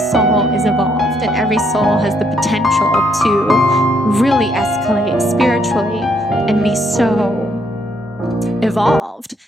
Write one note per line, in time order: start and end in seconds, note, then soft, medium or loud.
0.00 0.17 B1 soft
0.00 0.18 F#3 soft
0.00 0.11 B3 soft
0.00 0.11 D#4 soft
0.00 0.17 B4 medium
0.00 0.14 D#5 medium
0.00 0.18 E5 medium
0.00 0.15 F#5 medium
0.00 0.18 G#5 medium
0.12 1.78 D#2 medium
0.12 1.79 D#3 soft
0.12 1.79 B3 soft
0.12 1.80 D#4 soft
0.12 1.00 F#5 medium
0.99 1.27 G#5 medium
1.28 1.55 F#5 medium
1.57 1.84 A#5 medium
1.81 3.46 G#1 medium
1.81 3.46 D#3 soft
1.81 3.47 C4 medium
1.81 3.47 D#4 soft
1.81 2.39 G#5 medium
2.38 2.66 A#5 medium
2.65 2.93 C6 loud
2.94 3.22 D#6 medium
3.21 3.50 D6 medium
3.48 5.09 G#1 medium
3.48 5.11 C3 soft
3.48 5.11 C4 soft
3.48 5.12 F4 medium
3.48 4.32 C6 loud
4.31 4.59 G#5 loud
4.57 4.86 F5 medium
4.85 5.15 D#5 medium
5.11 6.28 G#1 medium
5.11 6.29 F3 soft
5.11 6.29 A#3 soft
5.11 6.30 F4 soft
5.11 5.44 D5 medium
5.41 5.72 A#5 medium
5.71 6.02 G#5 medium
6.02 6.33 G5 medium
6.29 6.93 G1 soft
6.29 6.93 G3 soft
6.29 6.94 A#3 soft
6.29 6.94 D#4 soft
6.29 6.64 F5 medium
6.61 6.95 D#5 medium
6.93 8.18 A#1 soft
6.93 8.19 G3 soft
6.93 8.20 A#3 soft
6.93 8.20 D#4 soft
6.93 8.24 A#4 medium
8.19 8.84 A#1 soft
8.19 8.86 F3 soft
8.19 8.86 A#3 soft
8.19 8.86 D4 soft
8.86 9.00 D#1 medium
8.86 9.00 D#2 medium
8.86 9.00 D#4 medium
8.86 9.00 G4 medium
8.86 9.00 A#4 medium